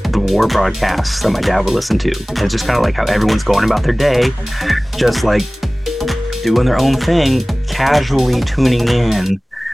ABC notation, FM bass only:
X:1
M:4/4
L:1/16
Q:"Swing 16ths" 1/4=129
K:Gm
V:1 name="FM bass" clef=bass
G,,,3 G,,,2 F,,,2 B,,,3 G,,, G,,,2 z3 | z3 G,,,3 B,,, A,,,2 G,,, F,,,4 G,,,2 | G,,,3 G,,,2 F,,,2 B,,,3 G,,, G,,,2 z3 | z3 G,,,3 z4 G,,, G,,,2 G,,3 |
G,,,3 G,,,2 F,,,2 B,,,3 G,,, G,,,2 z3 |]